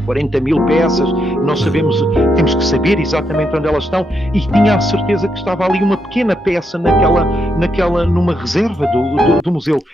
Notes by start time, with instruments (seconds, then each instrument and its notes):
Already playing: upright bass G#1, grand piano F5
0.56 grand piano F#3 A#3 C4 F4
0.97 grand piano F#4
1.33 upright bass D#2, grand piano G#4
1.73 upright bass G#2, grand piano A#4
2.13 upright bass C#2, grand piano G#3 C4 D#4 F4
3.34 grand piano D#5
3.71 upright bass D#2
4.10 upright bass C2
4.49 upright bass G#1, grand piano C4
4.54 grand piano D#4 F5
5.70 grand piano G#5
6.47 muted upright bass stroke
6.84 upright bass F1, grand piano G#3 B3 D#4 G4 G5
8.03 upright bass F2
8.83 grand piano F5
9.17 upright bass A#1, grand piano G#3 B3 G5 G#5
9.24 grand piano D4 F4